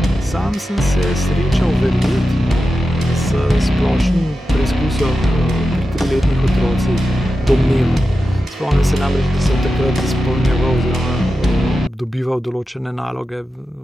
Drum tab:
RD |x-x-x-x-x-x-x-x-|x-x-x-x-x-x-x-x-|x-x-x-x-x-x-x-x-|
SD |--------o-------|--------o-------|--------o-------|
BD |o--o--o---o---o-|o-o--o---oo---o-|o--o--o---o---o-|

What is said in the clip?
Sam sem se srečal verjetno z splošnim preizkusom pri triletnih otrocih, domnevam. Spomnim se namreč, da sem takrat izpolnjeval oziroma dobival določene naloge,